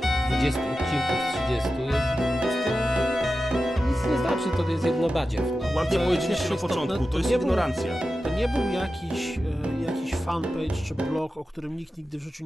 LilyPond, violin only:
\new Staff \with { instrumentName = "Violin" } { \time 7/8 \tempo 4 = 113 fis''8 fis''8 e''8 fis''4 e''8 r8 | e''8 e''8 dis''8 e''4 dis''8 e''8 | b'2~ b'8 r4 | dis''8 e''16 fis''16 e''8 dis''16 b'4 r8. |
dis''8 e''16 fis''16 e''8 dis''16 g''4 r8. | r2. r8 | }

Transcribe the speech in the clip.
20 odcinków z 30 jest po prostu nic nie znaczy. To jest jedno badziew. No. Ładnie powiedzieliście na jeszcze istotne, początku, to to jest nie był- ignorancja. To nie był jakiś, e, jakiś fanpage czy blog, o którym nikt nigdy w życiu